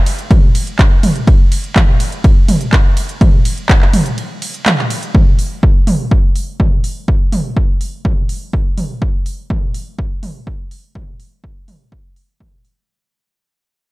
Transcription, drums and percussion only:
0.06 open hi-hat, ride
0.19 closed hi-hat
0.31 kick, closed hi-hat, mid tom, ride
0.55 open hi-hat, ride
0.67 closed hi-hat
0.79 kick, clap, closed hi-hat, ride
1.03 mid tom, open hi-hat, ride
1.16 closed hi-hat
1.27 kick, closed hi-hat, ride
1.52 open hi-hat, ride
1.64 closed hi-hat
1.76 kick, clap, closed hi-hat, mid tom, ride
2.00 open hi-hat, ride
2.12 closed hi-hat
2.24 kick, closed hi-hat, ride
2.48 mid tom, open hi-hat, ride
2.61 closed hi-hat
2.73 kick, clap, closed hi-hat, ride
2.97 open hi-hat, ride
3.09 closed hi-hat
3.21 kick, closed hi-hat, mid tom, ride
3.45 open hi-hat, ride
3.58 closed hi-hat
3.69 kick, clap, closed hi-hat, ride
3.82 clap
3.93 mid tom, open hi-hat, ride
4.06 closed hi-hat
4.18 closed hi-hat, ride
4.42 open hi-hat, ride
4.54 closed hi-hat
4.66 clap, closed hi-hat, mid tom, ride
4.78 clap
4.90 open hi-hat, ride
5.03 closed hi-hat
5.14 kick, mid tom
5.39 open hi-hat
5.63 kick
5.87 mid tom, open hi-hat
6.11 kick
6.36 open hi-hat
6.60 kick, mid tom
6.84 open hi-hat
7.08 kick
7.32 mid tom, open hi-hat
7.57 kick
7.81 open hi-hat
8.05 kick, mid tom
8.29 open hi-hat
8.53 kick
8.78 mid tom, open hi-hat
9.02 kick
9.26 open hi-hat
9.50 kick, mid tom
9.74 open hi-hat
9.99 kick
10.23 mid tom, open hi-hat
10.47 kick
10.71 open hi-hat
10.95 kick, mid tom
11.20 open hi-hat
11.44 kick
11.68 mid tom, open hi-hat
11.92 kick
12.16 open hi-hat
12.40 kick, mid tom
12.65 open hi-hat

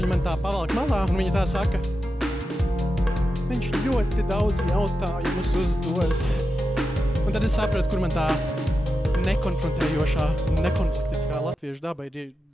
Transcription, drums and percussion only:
0.03 cross-stick
0.13 kick, closed hi-hat
0.32 closed hi-hat
0.51 closed hi-hat
0.70 snare, clap, closed hi-hat
0.89 kick, closed hi-hat
1.08 kick, closed hi-hat
1.27 closed hi-hat
1.36 kick
1.46 closed hi-hat
1.55 cross-stick
1.65 kick, closed hi-hat
1.84 closed hi-hat
2.03 closed hi-hat
2.21 snare, clap, closed hi-hat
2.41 closed hi-hat
2.50 snare
2.60 kick, closed hi-hat
2.79 closed hi-hat
2.97 kick, closed hi-hat
3.07 cross-stick
3.16 kick, closed hi-hat
3.35 closed hi-hat
3.54 closed hi-hat
3.73 snare, clap, closed hi-hat
3.92 kick, closed hi-hat
4.11 kick, closed hi-hat
4.31 closed hi-hat
4.40 kick
4.49 closed hi-hat
4.59 cross-stick
4.68 kick, closed hi-hat
4.87 closed hi-hat
5.06 closed hi-hat
5.25 snare, clap, closed hi-hat
5.44 kick, closed hi-hat
5.54 snare
5.63 kick, closed hi-hat
5.82 closed hi-hat, open hi-hat
5.89 closed hi-hat
5.95 closed hi-hat
6.01 kick, closed hi-hat, crash
6.11 cross-stick
6.20 kick, closed hi-hat
6.39 closed hi-hat
6.58 closed hi-hat
6.77 snare, clap, closed hi-hat
6.96 kick, closed hi-hat
7.15 kick, closed hi-hat
7.34 closed hi-hat
7.44 kick
7.53 closed hi-hat
7.63 cross-stick
7.72 kick, closed hi-hat
7.91 closed hi-hat
8.10 closed hi-hat
8.29 snare, clap, closed hi-hat
8.48 closed hi-hat
8.58 snare
8.67 kick, closed hi-hat
8.86 closed hi-hat
9.05 kick, closed hi-hat
9.14 cross-stick
9.24 kick, closed hi-hat
9.43 closed hi-hat
9.62 closed hi-hat
9.81 snare, clap, closed hi-hat
10.00 kick, closed hi-hat
10.19 kick, closed hi-hat
10.38 closed hi-hat
10.47 kick
10.57 closed hi-hat
10.66 cross-stick
10.76 kick, closed hi-hat
10.95 closed hi-hat
11.14 closed hi-hat

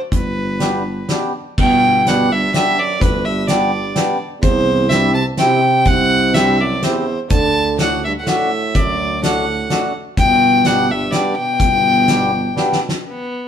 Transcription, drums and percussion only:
0.12 kick, closed hi-hat
0.60 snare, closed hi-hat
1.09 snare, closed hi-hat
1.58 kick, crash
2.07 snare, closed hi-hat
2.54 snare, closed hi-hat
3.01 kick, closed hi-hat
3.48 snare, closed hi-hat
3.96 snare, closed hi-hat
4.43 kick, closed hi-hat
4.90 snare, closed hi-hat
5.37 snare, closed hi-hat
5.85 kick, closed hi-hat
6.34 snare, closed hi-hat
6.82 snare, closed hi-hat
7.30 kick, closed hi-hat
7.79 snare, closed hi-hat
8.27 snare, closed hi-hat
8.75 kick, closed hi-hat
9.23 snare, closed hi-hat
9.70 snare, closed hi-hat
10.17 kick, closed hi-hat
10.65 snare, closed hi-hat
11.12 snare, closed hi-hat
11.60 kick, closed hi-hat
12.08 snare, closed hi-hat
12.57 snare
12.72 snare
12.89 snare

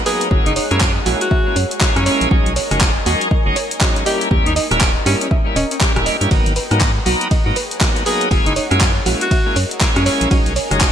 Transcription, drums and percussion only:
0.06 open hi-hat
0.21 closed hi-hat
0.31 kick
0.46 closed hi-hat
0.56 open hi-hat
0.71 cross-stick, closed hi-hat
0.81 kick, clap
1.06 open hi-hat
1.21 closed hi-hat
1.31 kick
1.56 open hi-hat
1.71 closed hi-hat
1.81 kick, clap
1.96 cross-stick, closed hi-hat
2.06 open hi-hat
2.21 closed hi-hat
2.31 kick
2.46 closed hi-hat
2.56 open hi-hat
2.71 cross-stick, closed hi-hat
2.81 kick, clap
3.06 open hi-hat
3.21 closed hi-hat
3.31 kick
3.56 open hi-hat
3.71 closed hi-hat
3.81 kick, cross-stick, clap
3.96 closed hi-hat
4.06 open hi-hat
4.21 closed hi-hat
4.31 kick
4.46 closed hi-hat
4.56 open hi-hat
4.71 cross-stick, closed hi-hat
4.81 kick, clap
5.06 open hi-hat
5.21 closed hi-hat
5.31 kick
5.56 open hi-hat
5.71 closed hi-hat
5.81 kick, clap
5.96 cross-stick, closed hi-hat
6.06 open hi-hat
6.21 closed hi-hat
6.31 kick, ride
6.46 closed hi-hat
6.56 open hi-hat
6.71 cross-stick, closed hi-hat
6.81 kick, clap, ride
7.06 open hi-hat
7.21 closed hi-hat
7.31 kick, ride
7.56 open hi-hat
7.71 closed hi-hat
7.81 kick, cross-stick, clap, ride
7.96 closed hi-hat
8.06 open hi-hat
8.21 closed hi-hat
8.31 kick, ride
8.46 closed hi-hat
8.56 open hi-hat
8.71 cross-stick, closed hi-hat
8.81 kick, clap, ride
9.06 open hi-hat
9.21 closed hi-hat
9.31 kick, ride
9.56 open hi-hat
9.71 closed hi-hat
9.81 kick, clap, ride
9.96 cross-stick, closed hi-hat
10.06 open hi-hat
10.21 closed hi-hat
10.31 kick, ride
10.46 closed hi-hat
10.56 open hi-hat
10.71 cross-stick, closed hi-hat
10.81 kick, clap, ride

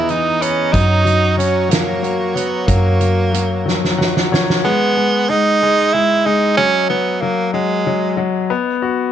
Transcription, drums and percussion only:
0.09 closed hi-hat
0.42 closed hi-hat
0.74 kick, closed hi-hat
1.07 closed hi-hat
1.40 closed hi-hat
1.71 snare, closed hi-hat
2.04 closed hi-hat
2.37 closed hi-hat
2.68 kick, closed hi-hat
3.01 closed hi-hat
3.34 closed hi-hat
3.68 snare
3.85 snare
4.01 snare
4.17 snare
4.34 snare
4.50 snare

